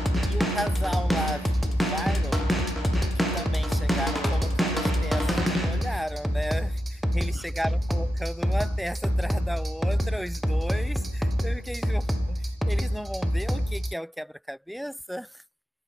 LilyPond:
\new DrumStaff \with { instrumentName = "Drums" } \drummode { \time 4/4 \tempo 4 = 172 <hh bd>16 <sn tamb>16 <hh bd tamb>16 hh16 <hh sn>16 <hh sn tamb>16 <hh tamb>16 bd16 hh16 <sn tamb>16 <hh bd tamb>8 <hh hho sn>16 <hh sn tamb>16 <hh tamb>8 | <hh bd>16 tamb16 <hh bd tamb>16 hh16 <hh sn>16 <hh tamb>16 <hh tamb>16 <bd sn>16 hh16 tamb16 <hh bd sn tamb>16 sn16 <hh sn>16 <hh bd sn tamb>16 <hh tamb>16 sn16 | <hh bd>16 <sn tamb>16 <hh bd tamb>16 hh16 <hh sn>16 <hh sn tamb>16 <hh tamb>16 bd16 hh16 <sn tamb>16 <hh bd tamb>8 <hh hho sn>16 <hh sn tamb>16 <hh sn tamb>16 <hh sn>16 | <hh bd sn>16 tamb16 <hh bd tamb>16 hh16 <hh sn>16 <hh tamb>16 <hh sn tamb>16 <hh bd sn>16 hh16 tamb16 <hh bd sn tamb>16 <hh sn>16 <hh sn>16 <hh bd sn tamb>16 <hh sn tamb>16 sn16 |
bd16 tamb16 <bd tamb>8 r16 tamb16 tamb16 bd16 r16 tamb16 <bd tamb>8 r16 tamb16 tamb8 | bd16 tamb16 <bd tamb>8 r16 tamb16 tamb16 bd16 r16 tamb16 <bd tamb>8 r16 tamb16 tamb8 | bd16 tamb16 <bd tamb>8 r16 tamb16 tamb16 bd16 r16 tamb16 <bd tamb>8 r16 tamb16 tamb8 | bd16 tamb16 <bd tamb>8 r16 tamb16 tamb16 bd16 r16 tamb16 <bd tamb>8 r16 <bd tamb>16 tamb8 |
bd16 tamb16 <bd tamb>8 r16 tamb16 tamb16 bd16 r16 tamb16 <bd tamb>8 r16 tamb16 tamb8 | bd16 tamb16 <bd tamb>8 r16 tamb16 tamb16 bd16 r16 tamb16 <bd tamb>8 r16 tamb16 tamb8 | }